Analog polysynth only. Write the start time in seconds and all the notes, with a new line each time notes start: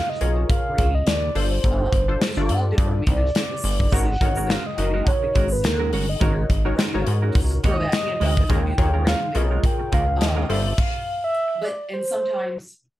0.21 F4 G#4 A#4 C#5
1.35 D4 F4 A4 C5
2.08 D4 F4 A4 C5
2.37 D4 F4 A4 D5
3.92 D#4 F#4 A#4 C#5
4.21 D#4 F#4 A#4 C#5
4.78 D#4 F#4 A#4 D#5
6.21 D#4 F#4 A#4 C#5
6.65 D#4 F#4 A#4 C#5
6.94 D#4 F#4 A#4 C#5
8.50 F4 G#4 A#4 C#5
8.78 F4 G#4 A#4 C#5
9.35 F4 G#4 A#4 C#5
10.49 F4 A4 C5 D5